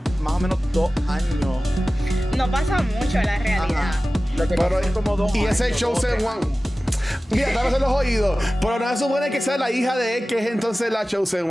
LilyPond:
<<
  \new Staff \with { instrumentName = "Synth drone" } { \time 4/4 \key d \lydian \tempo 4 = 132 <fis fis'>1~ | <fis fis'>1~ | <fis fis'>1 | r1 |
<fis fis'>1~ | <fis fis'>1 | }
  \new Staff \with { instrumentName = "Synth arpeggio sound" } { \clef bass \time 4/4 \key d \lydian fis16 r16 d'16 fis16 r16 d'16 fis16 r16 d'16 fis16 r16 d'16 fis16 r16 d'16 fis16 | r16 d'16 fis16 r16 d'16 fis16 r16 d'16 fis16 r16 d'16 fis16 r16 d'16 fis16 r16 | d'16 fis16 r16 d'16 fis16 r16 d'16 fis16 r16 d'16 fis16 r16 d'16 fis16 r16 d'16 | r1 |
fis8 r2. r8 | r1 | }
  \new Staff \with { instrumentName = "Sub bass" } { \clef bass \time 4/4 \key d \lydian r8 fis,,16 fis,,16 r8 fis,,16 fis,,16 r8 fis,,16 fis,,16 r8 fis,,16 fis,,16 | r8 fis,,16 fis,,16 r8 fis,,16 fis,,16 r8 fis,,16 fis,,16 r8 fis,,16 fis,,16 | r8 fis,,16 fis,,16 r8 fis,,16 fis,,16 r8 fis,,16 fis,,16 r8 fis,,16 fis,,16 | r1 |
fis,,2. r4 | r1 | }
  \new DrumStaff \with { instrumentName = "Drums" } \drummode { \time 4/4 <hh bd cymr>16 hh16 <hho toml>16 hh16 <hh bd cymr>16 <hh toml>16 hho16 hh16 <hh bd cymr toml>16 hh16 hho16 <hh toml>16 <hh bd cymr>16 hh16 <hho toml>16 hh16 | <hh bd cymr>16 <hh toml>16 hho16 hh16 <hh bd cymr toml>16 hh16 hho16 <hh toml>16 <hh bd cymr>16 hho16 <hho bd toml>16 hh16 <hh bd cymr>16 <hh toml>16 hho16 hh16 | <hh bd cymr toml>16 hh16 hho16 <hh toml>16 <hh bd cymr>16 hh16 <hho toml>16 hh16 <hh bd cymr>16 <hh toml>16 hho16 hh16 <hh bd cymr toml>16 hh16 hho16 <hh toml>16 | <hh bd cymr>16 hh16 <hho toml>16 hh16 <hh bd cymr>16 <hh toml>16 hho16 hh16 <hh bd cymr toml>16 hho16 <hho bd>16 <hh toml>16 <hh bd cymr>16 hh16 <hho toml>16 hh16 |
<cymc bd>4 r4 r4 r4 | r4 r4 r4 r4 | }
>>